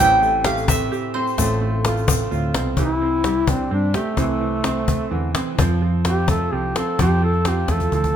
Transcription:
0.00 0.88 A1 medium
0.00 1.38 A2 medium
0.00 1.39 E3 medium
0.00 1.40 C4 medium
0.00 1.15 G4 medium
0.00 1.41 C5 medium
0.00 0.42 G5 loud
0.22 1.37 A3 medium
0.22 shaker soft
0.44 1.36 A3 medium
0.44 0.90 G4 medium
0.44 0.67 F5 loud
0.44 cajon slap loud
0.58 shaker soft
0.68 1.13 C4 medium
0.68 1.14 E5 medium
0.68 cajon bass medium
0.68 shaker loud
0.92 1.43 G4 medium
0.92 shaker soft
1.14 1.43 C4 medium
1.14 1.36 G4 medium
1.14 2.50 C5 medium
1.27 shaker soft
1.38 2.27 A1 medium
1.38 2.30 A2 medium
1.38 1.60 A3 medium
1.38 4.19 C4 medium
1.38 2.77 F4 medium
1.38 2.80 A4 medium
1.38 cajon bass medium
1.38 cajon slap soft
1.38 shaker medium
1.61 2.83 A3 medium
1.85 2.76 A3 medium
1.85 2.30 F4 medium
1.85 cajon slap loud
1.85 shaker soft
1.97 cajon slap soft
1.97 shaker soft
2.08 2.54 C4 medium
2.08 cajon bass loud
2.08 shaker loud
2.20 cajon slap soft
2.31 2.53 D2 medium
2.31 2.54 A2 medium
2.31 2.83 F4 medium
2.31 shaker soft
2.43 cajon slap soft
2.54 2.76 C2 medium
2.54 2.77 B2 medium
2.54 2.83 C4 medium
2.54 cajon slap medium
2.77 3.68 C2 medium
2.77 4.15 C3 medium
2.77 4.16 E3 medium
2.77 3.51 E4 medium
2.77 3.23 G4 medium
2.77 cajon bass medium
3.01 3.70 C4 medium
3.24 4.18 G3 medium
3.24 3.93 G4 medium
3.24 cajon slap medium
3.47 3.72 C4 medium
3.47 4.18 D4 medium
3.47 cajon bass medium
3.71 3.94 G2 medium
3.71 4.16 C4 medium
3.71 3.97 D4 medium
3.94 4.18 A3 medium
3.94 4.15 G4 medium
3.94 4.23 G4 medium
3.94 cajon slap medium
4.17 5.08 C2 medium
4.17 5.55 C3 medium
4.17 4.40 E3 medium
4.17 5.10 A3 medium
4.17 4.62 C4 medium
4.17 cajon bass medium
4.41 5.09 E3 medium
4.64 5.33 C4 medium
4.64 8.16 C5 medium
4.64 cajon slap medium
4.88 5.63 A3 medium
4.88 cajon bass medium
5.11 5.34 E2 medium
5.11 5.34 D3 medium
5.11 5.58 E3 medium
5.35 5.58 E3 medium
5.35 5.58 C4 medium
5.35 cajon slap medium
5.58 6.48 F2 medium
5.58 6.96 F3 medium
5.58 5.80 F3 medium
5.58 6.04 C4 medium
5.58 cajon bass loud
5.82 6.51 F3 medium
6.05 6.74 C4 medium
6.05 6.76 F4 medium
6.05 6.29 G4 medium
6.05 cajon slap medium
6.28 7.68 A3 medium
6.28 6.55 A4 medium
6.28 cajon bass medium
6.52 6.75 C2 medium
6.52 6.98 F3 medium
6.52 6.78 G4 medium
6.76 6.99 C4 medium
6.76 6.97 F4 medium
6.76 6.99 A4 medium
6.76 cajon slap medium
6.99 7.66 F2 medium
6.99 7.21 F3 medium
6.99 7.92 F3 medium
6.99 7.44 C4 medium
6.99 7.23 G4 medium
6.99 cajon bass medium
7.23 7.91 F3 medium
7.23 7.50 A4 medium
7.33 cajon slap soft
7.45 8.14 C4 medium
7.45 8.16 F4 medium
7.45 7.74 G4 medium
7.45 cajon slap medium
7.68 7.90 E2 medium
7.68 8.16 A3 medium
7.68 7.93 A4 medium
7.68 cajon bass medium
7.68 cajon slap soft
7.80 cajon bass soft
7.92 8.14 D2 medium
7.92 8.15 E3 medium
7.92 8.16 F3 medium
7.92 8.16 A4 medium
7.92 cajon bass medium
8.04 cajon bass medium

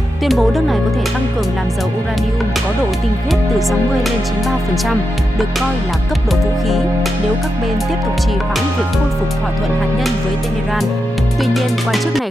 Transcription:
0.00 0.30 D#2 loud
0.00 0.27 D#3 medium
0.00 0.27 G3 medium
0.00 3.27 A#3 medium
0.00 0.27 C#4 medium
0.00 0.27 G4 medium
0.30 1.83 A#1 loud
0.30 0.59 A#2 medium
0.30 3.28 C#3 medium
0.30 8.89 F3 medium
0.30 6.27 G#3 medium
0.30 0.59 A#3 medium
0.30 8.89 F4 medium
0.30 0.59 G#4 medium
0.30 0.60 C#5 loud
0.30 kick loud
0.30 closed hi-hat medium
0.68 1.74 A#2 medium
0.68 1.75 A#3 medium
0.68 1.75 G#4 medium
0.68 1.75 C#5 loud
1.06 snare loud
1.06 closed hi-hat medium
1.43 closed hi-hat medium
1.81 2.05 A#2 loud
1.81 closed hi-hat medium
2.03 2.18 A#1 loud
2.18 2.54 A#1 loud
2.18 kick medium
2.18 closed hi-hat medium
2.41 cross-stick medium
2.56 2.92 A#1 loud
2.56 snare loud
2.56 closed hi-hat medium
2.93 3.30 A#1 loud
2.93 kick medium
2.93 closed hi-hat medium
3.30 5.15 F1 loud
3.30 6.28 D#3 medium
3.30 3.59 F3 medium
3.30 3.59 C4 medium
3.30 8.89 D#4 medium
3.30 3.59 G#4 medium
3.30 3.60 D#5 loud
3.30 kick loud
3.30 closed hi-hat medium
3.68 4.74 F3 medium
3.68 4.75 C4 medium
3.68 4.75 G#4 medium
3.68 4.75 C5 loud
4.06 snare loud
4.06 closed hi-hat medium
4.43 closed hi-hat medium
4.81 closed hi-hat medium
5.18 5.90 F1 loud
5.18 kick medium
5.18 closed hi-hat medium
5.40 cross-stick medium
5.56 snare loud
5.56 closed hi-hat medium
5.93 6.15 D#1 loud
5.93 kick medium
5.93 closed hi-hat medium
6.15 6.30 F1 loud
6.15 kick loud
6.30 8.15 F1 loud
6.30 8.91 C#3 medium
6.30 6.59 F3 medium
6.30 8.91 G#3 medium
6.30 6.59 C#4 medium
6.30 6.59 C5 medium
6.30 6.60 D#5 loud
6.30 kick loud
6.30 closed hi-hat medium
6.68 7.74 F3 medium
6.68 7.75 C#4 medium
6.68 7.75 C5 medium
6.68 7.75 F5 medium
7.06 snare loud
7.06 closed hi-hat medium
7.43 closed hi-hat medium
7.80 8.02 C5 medium
7.80 8.02 G#5 medium
7.80 closed hi-hat medium
8.03 8.39 C#5 medium
8.03 8.39 A#5 medium
8.18 8.54 F1 loud
8.18 kick medium
8.18 closed hi-hat medium
8.40 8.56 D#5 medium
8.40 8.55 C6 medium
8.40 cross-stick medium
8.56 8.92 F2 loud
8.56 8.77 G5 medium
8.56 8.77 D#6 medium
8.56 snare loud
8.56 closed hi-hat medium
8.78 9.14 G#5 medium
8.78 9.14 F6 medium
8.93 10.77 D#1 loud
8.93 12.19 C#3 medium
8.93 9.56 D#3 medium
8.93 10.79 G3 medium
8.93 9.56 A#3 medium
8.93 12.19 A#3 medium
8.93 10.79 D#4 medium
8.93 10.79 G4 medium
8.93 9.56 G4 medium
8.93 9.57 C#5 loud
8.93 kick loud
8.93 closed hi-hat medium
9.31 closed hi-hat medium
9.68 10.75 D#3 medium
9.68 10.75 A#3 medium
9.68 10.75 G4 medium
9.68 10.75 C#5 loud
10.06 snare loud
10.06 closed hi-hat medium
10.43 closed hi-hat medium
10.81 12.02 A#2 medium
10.81 12.19 F3 medium
10.81 12.19 G#3 medium
10.81 12.02 A#3 medium
10.81 12.19 F4 loud
10.81 11.92 G#4 medium
10.81 10.89 C5 medium
10.81 closed hi-hat medium
10.89 12.06 C#5 loud
11.18 12.19 A#2 loud
11.18 kick loud
11.18 closed hi-hat soft
11.31 closed hi-hat soft
11.41 cross-stick medium
11.41 closed hi-hat soft
11.56 snare medium
11.56 closed hi-hat medium
11.69 closed hi-hat medium
11.78 snare medium
11.78 closed hi-hat medium
11.93 12.19 C#4 medium
11.93 12.19 G#4 medium
11.93 snare medium
11.93 closed hi-hat medium
12.16 snare medium

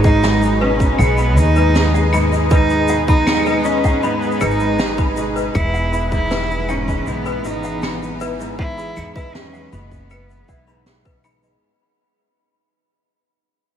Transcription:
0.00 0.91 G#1 loud
0.00 0.22 G#2 loud
0.00 5.55 G#3 medium
0.00 0.48 A#3 medium
0.00 1.07 F#4 medium
0.00 1.03 G#4 medium
0.00 11.63 G#4 medium
0.00 11.62 B4 medium
0.00 1.90 C#5 medium
0.00 shaker soft
0.04 2.31 G#3 medium
0.04 0.63 D#4 loud
0.04 0.15 F#5 medium
0.04 kick loud
0.23 0.66 G#2 medium
0.23 0.34 B5 medium
0.23 snare loud
0.23 shaker medium
0.42 2.29 B3 medium
0.42 shaker soft
0.61 1.61 B2 medium
0.61 1.01 C#4 medium
0.61 0.79 B4 loud
0.80 kick medium
0.80 shaker soft
0.99 1.37 B1 medium
0.99 1.39 B3 loud
0.99 1.10 F#5 medium
0.99 claves medium
0.99 shaker medium
1.04 6.71 D#5 medium
1.04 claves medium
1.11 claves soft
1.17 1.29 B5 medium
1.17 claves soft
1.17 shaker soft
1.24 claves soft
1.30 claves soft
1.37 4.33 D#2 medium
1.37 2.99 D#4 medium
1.37 2.13 D#4 loud
1.37 shaker loud
1.56 1.74 G#2 medium
1.56 1.74 B4 medium
1.56 shaker soft
1.75 2.12 G#2 medium
1.75 snare medium
1.75 shaker medium
1.94 3.31 G#4 medium
1.94 2.05 F#5 medium
1.94 shaker soft
2.13 2.50 G#2 loud
2.13 2.24 B5 medium
2.13 claves medium
2.13 shaker medium
2.32 4.59 G#3 medium
2.32 shaker medium
2.51 2.94 G#2 medium
2.51 3.04 D#4 loud
2.51 2.69 B4 loud
2.51 kick loud
2.51 shaker medium
2.70 4.57 B3 medium
2.70 shaker soft
2.88 3.89 B2 medium
2.88 3.00 F#5 medium
2.88 shaker medium
3.08 3.66 D#4 loud
3.08 3.19 B5 medium
3.08 kick loud
3.08 shaker soft
3.27 snare loud
3.27 claves medium
3.27 shaker medium
3.40 claves medium
3.46 3.64 B4 medium
3.46 shaker soft
3.52 claves medium
3.64 4.04 C#4 loud
3.64 5.27 D#4 medium
3.64 shaker medium
3.84 4.02 G#2 medium
3.84 3.95 F#5 medium
3.84 kick medium
3.84 shaker medium
4.03 4.40 G#2 medium
4.03 4.42 B3 medium
4.03 4.14 B5 medium
4.03 shaker medium
4.22 5.59 G#4 medium
4.22 shaker soft
4.32 shaker soft
4.41 5.47 G#1 medium
4.41 4.78 G#2 loud
4.41 5.17 D#4 loud
4.41 4.59 B4 loud
4.41 claves medium
4.41 shaker loud
4.51 shaker soft
4.60 5.60 G#3 medium
4.60 shaker soft
4.79 5.22 G#2 medium
4.79 4.90 F#5 medium
4.79 snare loud
4.79 shaker medium
4.98 6.85 B3 medium
4.98 5.09 B5 medium
4.98 kick loud
4.98 shaker soft
5.17 5.60 B2 medium
5.17 shaker medium
5.36 5.54 B4 medium
5.36 shaker soft
5.55 6.99 E1 loud
5.55 11.63 E3 medium
5.55 6.08 E4 loud
5.55 kick loud
5.55 claves medium
5.55 shaker medium
5.62 11.63 B3 medium
5.74 5.85 F#5 medium
5.74 shaker soft
5.93 7.50 E4 medium
5.93 6.04 B5 medium
5.93 shaker medium
6.12 6.30 G#2 medium
6.12 6.71 E4 loud
6.12 kick medium
6.12 shaker medium
6.31 6.68 G#2 medium
6.31 6.49 B4 loud
6.31 snare loud
6.31 shaker medium
6.50 7.87 G#4 medium
6.50 shaker soft
6.69 7.06 G#2 loud
6.69 7.09 C#4 loud
6.69 6.80 F#5 medium
6.69 claves medium
6.69 shaker medium
6.88 9.15 G#3 medium
6.88 6.99 B5 medium
6.88 kick medium
6.88 shaker medium
7.06 7.45 B1 medium
7.06 7.50 G#2 medium
7.06 7.47 B3 loud
7.06 shaker medium
7.25 9.12 B3 medium
7.25 7.44 B4 loud
7.25 shaker soft
7.45 8.88 G#1 medium
7.45 8.45 B2 medium
7.45 8.21 D#4 loud
7.45 shaker medium
7.63 7.75 F#5 medium
7.63 shaker soft
7.82 7.94 B5 medium
7.82 snare loud
7.82 claves medium
7.82 shaker medium
8.03 shaker soft
8.21 9.77 E4 medium
8.21 8.39 B4 loud
8.21 shaker medium
8.40 8.57 G#2 medium
8.40 shaker medium
8.59 8.96 G#2 medium
8.59 9.12 E4 loud
8.59 8.70 F#5 medium
8.59 kick loud
8.78 10.14 G#4 medium
8.78 8.89 B5 medium
8.78 shaker medium
8.97 9.64 E2 medium
8.97 9.33 G#2 loud
8.97 claves medium
8.97 shaker medium
9.15 11.42 G#3 medium
9.15 9.36 E4 loud
9.15 9.34 B4 loud
9.15 kick loud
9.15 shaker soft
9.35 9.78 G#2 medium
9.35 9.74 C#4 loud
9.35 snare loud
9.53 10.86 B3 medium
9.53 9.64 F#5 medium
9.53 shaker soft
9.72 10.40 F#1 loud
9.72 10.73 B2 medium
9.72 11.25 B3 medium
9.72 9.84 B5 medium
9.72 shaker medium
9.92 kick medium
9.92 shaker medium
10.10 10.29 B4 loud
10.10 claves medium
10.10 shaker medium
10.30 shaker soft
10.48 11.54 B1 medium
10.48 12.05 E4 medium
10.48 10.67 F#5 medium
10.48 kick medium
10.48 shaker medium
10.67 11.11 G#2 medium
10.67 10.86 B5 medium
10.67 shaker soft
10.86 12.72 B3 medium
10.86 snare medium
10.86 shaker medium
11.05 11.30 B2 medium
11.05 11.23 B4 loud
11.05 kick loud
11.05 shaker soft
11.24 11.68 G#2 loud
11.24 11.43 B5 loud
11.24 claves medium
11.24 shaker loud
11.43 11.68 G#3 medium
11.43 11.55 B5 medium
11.43 shaker soft

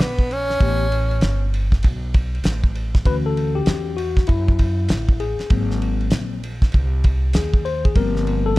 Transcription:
0.00 0.57 A#1 medium
0.00 0.34 B3 medium
0.00 snare loud
0.19 kick medium
0.31 1.54 C#4 loud
0.31 ride medium
0.50 snare soft
0.60 1.19 A1 loud
0.60 0.84 E3 medium
0.60 0.84 A3 medium
0.60 0.85 B3 medium
0.60 0.85 C#4 medium
0.60 0.86 G4 medium
0.60 kick loud
0.60 ride medium
0.92 ride medium
1.11 ride soft
1.21 1.80 G1 medium
1.21 snare loud
1.21 hi-hat pedal soft
1.21 ride medium
1.54 ride medium
1.72 kick medium
1.72 snare soft
1.83 2.42 B1 loud
1.83 kick medium
1.83 ride medium
2.14 kick medium
2.14 ride medium
2.35 ride soft
2.44 3.02 A1 medium
2.44 snare medium
2.44 hi-hat pedal medium
2.44 ride medium
2.64 kick medium
2.75 ride soft
2.95 kick medium
2.95 snare soft
3.05 3.64 D2 loud
3.05 3.94 E3 medium
3.05 3.94 C#4 medium
3.05 3.94 F#4 medium
3.05 3.15 B4 loud
3.05 kick loud
3.05 ride medium
3.26 3.57 A4 medium
3.37 ride soft
3.55 3.94 G4 medium
3.66 4.25 E2 medium
3.66 snare loud
3.66 hi-hat pedal soft
3.66 ride medium
3.97 4.26 F#4 medium
3.97 ride medium
4.17 kick medium
4.17 snare soft
4.27 4.87 F#2 loud
4.27 5.22 E4 medium
4.27 kick medium
4.27 ride medium
4.48 kick medium
4.59 kick medium
4.59 ride medium
4.89 5.37 A1 medium
4.89 snare loud
4.89 hi-hat pedal medium
4.89 ride medium
5.09 kick medium
5.20 5.77 G#4 medium
5.20 ride medium
5.39 muted upright bass stroke soft
5.39 snare soft
5.39 ride soft
5.50 6.09 G#1 loud
5.50 6.39 F#3 medium
5.50 6.39 A#3 soft
5.50 6.39 C4 medium
5.50 kick loud
5.50 ride medium
5.71 snare soft
5.82 ride medium
6.01 ride soft
6.10 6.70 A#1 medium
6.10 snare loud
6.10 hi-hat pedal soft
6.10 ride medium
6.44 ride medium
6.62 kick medium
6.62 snare soft
6.62 ride soft
6.72 7.32 C2 medium
6.72 kick medium
6.72 ride medium
7.04 kick medium
7.04 ride medium
7.33 7.92 D#2 medium
7.33 7.66 G#4 medium
7.33 snare loud
7.33 hi-hat pedal soft
7.33 ride medium
7.54 kick medium
7.65 7.85 C5 medium
7.65 ride soft
7.85 7.96 G#4 medium
7.85 kick medium
7.85 ride soft
7.95 8.54 G1 loud
7.95 8.59 F3 medium
7.95 8.59 G3 soft
7.95 8.59 A#3 soft
7.95 8.59 C4 medium
7.95 8.48 A#4 medium
7.95 kick loud
7.95 ride medium
8.16 snare soft
8.27 ride medium
8.46 8.59 A4 medium

